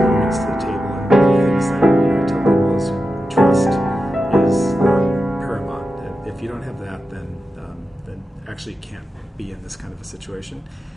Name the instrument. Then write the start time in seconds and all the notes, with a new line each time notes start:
upright piano
Already playing: C2 E3 A3 B3 E4 F#4 G4
1.10 C#3 G3 B3 C#4
1.82 C#3 G3 B3 E4
2.45 C#3 G3 B3 E4
3.37 C#3 G3 B3 C#4 A5
3.67 G5
3.86 G5
4.14 E5
4.32 C#3 G3 B3 E4 E5
4.79 C#3 G3
4.84 B3 C#4